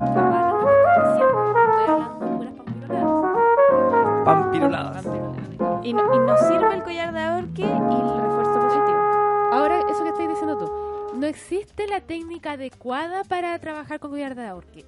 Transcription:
Already playing: upright bass C2, grand piano G#3 A#3 C#4 D#4 F4
0.15 grand piano G#3 A#3 C#4 D#4 F4, muted trumpet F#4
0.27 upright bass A#1, muted trumpet F4
0.51 muted trumpet G#4
0.61 upright bass G#1, muted trumpet C#5
0.85 muted trumpet F5
0.96 upright bass C#2, grand piano G#3 A#3 C#4 D#4 F4, muted trumpet D#5
1.18 muted trumpet C5, muted upright bass stroke
1.29 upright bass B1
1.34 muted trumpet G#4
1.54 muted trumpet A#4
1.64 upright bass A#1, muted trumpet A4
1.85 muted trumpet D#4, muted upright bass stroke
1.98 upright bass D2
2.20 grand piano F#3 A#3 C#4 D#4 F4
2.32 upright bass D#2
2.67 upright bass A#2
2.88 grand piano F#3 A#3 C#4 F4
3.01 upright bass F#2, muted trumpet D#4
3.22 muted trumpet F#4, muted upright bass stroke
3.34 upright bass D#2, muted trumpet A#4
3.57 muted trumpet C#5
3.68 upright bass G#1, grand piano F#3 A#3 C#4 D#4, muted trumpet C5
3.91 muted trumpet A#4
4.02 upright bass A1, muted trumpet G#4
4.25 muted trumpet G4
4.37 upright bass G#1, muted trumpet F#4
4.60 muted trumpet C#4
4.70 upright bass F#1
5.04 upright bass F1, grand piano F3 G#3 C4 D#4
5.38 upright bass A1
5.59 grand piano F3 G#3 C4 F4, muted upright bass stroke
5.71 upright bass A#1
5.94 muted trumpet G#4
6.05 upright bass C2, muted trumpet C5
6.28 muted trumpet D#5
6.40 upright bass D2, grand piano F#3 B3 C4 E4, muted trumpet E5
6.60 muted trumpet A4, muted upright bass stroke
6.73 upright bass F#2
7.05 upright bass A2
7.40 upright bass E2
7.62 grand piano C#3 G#3 A#3 D#4 G#4
7.68 grand piano C#3 G#3
7.74 upright bass C#2, grand piano A#3 D#4, muted trumpet G#4
7.81 grand piano F4

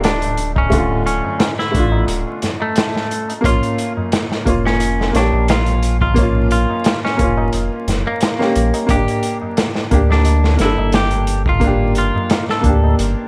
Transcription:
Already playing: sub bass D1, upright piano A3 D4 F4 G4 A4
0.04 clean electric guitar D4, snare, closed hi-hat, tabla na
0.21 closed hi-hat, tabla na
0.37 closed hi-hat
0.56 clean electric guitar C#4, kick, tabla na
0.70 upright piano D3 A3, kick, closed hi-hat, tabla na
0.77 upright piano F4
0.90 tabla na
1.06 clean electric guitar C#4, closed hi-hat
1.24 tabla na, tabla ge
1.39 snare, closed hi-hat, tabla na
1.58 clean electric guitar E4, snare, tabla na
1.71 sub bass A1, upright piano A3 D4, kick, closed hi-hat
1.79 upright piano F4
1.92 tabla na
2.07 sub bass D1, closed hi-hat, tabla na
2.27 tabla na
2.42 snare, closed hi-hat, tabla ge
2.60 clean electric guitar A3, tabla na
2.76 snare, closed hi-hat, tabla na
2.95 snare, tabla na
3.11 closed hi-hat
3.29 closed hi-hat, tabla na
3.41 sub bass A#1, upright piano A#3 C#4, kick, tabla na
3.45 clean electric guitar F4, upright piano F4, closed hi-hat
3.63 closed hi-hat, tabla na
3.78 closed hi-hat
3.97 tabla na, tabla ge
4.12 snare, closed hi-hat, tabla na
4.31 snare, tabla na
4.45 sub bass F1, upright piano A#3 C#4 F4, kick, closed hi-hat
4.65 clean electric guitar C#4, snare, tabla na
4.80 closed hi-hat, tabla na
5.00 snare, tabla na
5.12 sub bass A#1, upright piano A#3 C#5, snare, closed hi-hat
5.16 clean electric guitar D4, upright piano G4
5.32 sub bass A#1, tabla na
5.48 clean electric guitar F4, snare, closed hi-hat, tabla na
5.66 closed hi-hat, tabla na
5.83 closed hi-hat
6.01 clean electric guitar F4, kick, tabla na
6.14 upright piano A#3 C#4, kick, closed hi-hat, tabla na
6.22 upright piano F4
6.36 tabla na
6.51 clean electric guitar F4, closed hi-hat
6.69 tabla na, tabla ge
6.84 snare, closed hi-hat, tabla na
7.04 clean electric guitar C#4, snare, tabla na
7.17 sub bass F1, upright piano A#3 C#4, kick, closed hi-hat
7.24 upright piano F4
7.37 tabla na
7.53 sub bass F1, closed hi-hat, tabla na
7.72 tabla na
7.87 sub bass F1, snare, closed hi-hat, tabla ge
8.06 clean electric guitar A#3, tabla na
8.21 snare, closed hi-hat, tabla na
8.39 upright piano A#3 C#4 G4, snare, tabla na
8.55 sub bass A#1, closed hi-hat
8.74 closed hi-hat, tabla na
8.87 sub bass G1, upright piano A#3 D4, clean electric guitar G4, kick, closed hi-hat, tabla na
8.94 upright piano G4
9.08 closed hi-hat, tabla na
9.23 closed hi-hat
9.41 tabla na, tabla ge
9.57 snare, closed hi-hat, tabla na
9.75 snare, tabla na
9.91 sub bass D2, upright piano A#3 D4 G4, kick, closed hi-hat
10.10 clean electric guitar D4, snare, tabla na
10.25 closed hi-hat, tabla na
10.44 snare, tabla na
10.57 sub bass G1, upright piano A#3 D4, snare, closed hi-hat
10.62 clean electric guitar E4, upright piano A4
10.78 sub bass G1, tabla na
10.92 clean electric guitar G4, snare, closed hi-hat, tabla na
11.11 closed hi-hat, tabla na
11.27 closed hi-hat
11.46 clean electric guitar F4, kick, tabla na
11.60 upright piano A#3, kick, closed hi-hat, tabla na
11.64 upright piano D4 G4
11.81 tabla na
11.95 clean electric guitar F4, closed hi-hat
12.15 tabla na, tabla ge
12.30 snare, closed hi-hat, tabla na
12.49 clean electric guitar A4, snare, tabla na
12.61 sub bass D2, upright piano A#3 D4, kick, closed hi-hat
12.69 upright piano G4
12.84 tabla na
12.99 sub bass G1, closed hi-hat, tabla na
13.17 tabla na

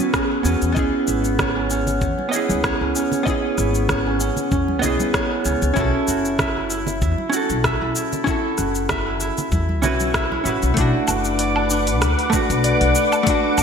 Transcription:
Already playing: hollow-body jazz guitar B3 C#4 F#4 B4, harp C#4 E4 G#4
0.00 cabasa
0.14 harp G#4, kick, cross-stick, cabasa
0.31 harp C#4
0.43 upright bass E2, hollow-body jazz guitar B3 C#4 F#4 B4, harp C#4, cabasa
0.62 upright bass E2, cabasa
0.72 hollow-body jazz guitar B3 D#5, cabasa
0.76 upright bass C#2, harp C#4, hollow-body jazz guitar E4 G#4, kick
1.08 upright bass G#1, harp E4, cabasa
1.25 cabasa
1.39 harp C#5, kick, cross-stick, low conga, cabasa
1.56 harp C#4
1.70 harp C#4, cabasa
1.87 low conga, cabasa
2.01 upright bass E2, harp C#4, kick, cabasa
2.19 high conga
2.29 hollow-body jazz guitar B3 D#5
2.33 harp E4, hollow-body jazz guitar E4 G#4, cabasa
2.49 upright bass C#2, high conga, cabasa
2.64 harp C#5, kick, cross-stick, cabasa
2.81 upright bass C#2, harp C#4
2.96 harp C#4, cabasa
3.12 low conga, cabasa
3.23 hollow-body jazz guitar B3 D#5, harp C#4, kick, cabasa
3.28 hollow-body jazz guitar E4 G#4
3.58 upright bass G#1, harp E4, cross-stick, cabasa
3.75 cabasa
3.89 harp C#5, kick, cross-stick, low conga, cabasa
4.06 harp C#4
4.20 harp C#4, cabasa
4.37 low conga, cabasa
4.52 upright bass E2, harp C#4, kick, cabasa
4.68 high conga
4.79 upright bass B1, hollow-body jazz guitar B3 D#5, harp E4, low conga, cabasa
4.84 hollow-body jazz guitar E4 G#4
5.00 high conga, cabasa
5.14 harp C#5, kick, cross-stick, cabasa
5.31 harp C#4
5.45 upright bass C#2, harp C#4, cabasa
5.62 upright bass C#2, cabasa
5.74 upright bass B1, hollow-body jazz guitar C#4 E4, harp E4, kick, cabasa
5.78 hollow-body jazz guitar F#4 A4
6.08 upright bass F#1, harp F#4, cabasa
6.25 cabasa
6.39 harp E5, kick, cross-stick, low conga, cabasa
6.56 harp E4
6.70 harp E4, cabasa
6.87 low conga, cabasa
7.02 upright bass E2, harp E4, kick, cabasa
7.18 high conga
7.29 hollow-body jazz guitar C#4 E4, harp F#4, cabasa
7.34 hollow-body jazz guitar F#4 A4
7.50 upright bass B1, high conga, cabasa
7.64 harp E5, kick, cross-stick, cabasa
7.81 upright bass B1, harp E4
7.96 harp E4, cabasa
8.13 low conga, cabasa
8.24 hollow-body jazz guitar C#4 E4, harp E4, kick, cabasa
8.28 hollow-body jazz guitar F#4 A4
8.58 upright bass F#1, harp F#4, cross-stick, cabasa
8.75 cabasa
8.89 harp E5, kick, cross-stick, low conga, cabasa
9.07 harp E4
9.21 harp E4, cabasa
9.38 low conga, cabasa
9.52 upright bass E2, harp E4, kick, high conga, cabasa
9.69 high conga
9.82 upright bass B1, hollow-body jazz guitar C#4 E4 F#4 B4, harp F#4, low conga, cabasa
10.00 high conga, cabasa
10.14 harp E5, kick, cross-stick, cabasa
10.32 harp E4, high conga
10.44 upright bass A1, hollow-body jazz guitar C#4 E4 F#4 B4, harp E4, cabasa
10.62 upright bass B1, cabasa
10.74 upright bass B1, hollow-body jazz guitar A3, harp D4, string machine B4 F#5 D6, kick, open hi-hat, cabasa
10.78 hollow-body jazz guitar D4 F#4
11.08 upright bass F#1, harp F#4, cabasa, low woodblock
11.25 cabasa
11.39 harp D5, open hi-hat, cabasa
11.56 harp D4, low woodblock
11.70 harp D4, cabasa
11.87 open hi-hat, cabasa
12.02 upright bass D2, harp D4, cross-stick, open hi-hat, cabasa
12.19 open hi-hat
12.30 hollow-body jazz guitar A3, harp F#4, kick, cabasa
12.34 hollow-body jazz guitar D4 F#4
12.50 upright bass B1, open hi-hat, cabasa
12.64 harp D5, open hi-hat, cabasa
12.81 upright bass B1, harp D4, open hi-hat
12.95 harp D4, cabasa
13.12 cabasa, low woodblock
13.23 hollow-body jazz guitar A3, harp D4, kick, open hi-hat, cabasa
13.28 hollow-body jazz guitar D4 F#4
13.58 upright bass F#1, harp F#4, cabasa, low woodblock

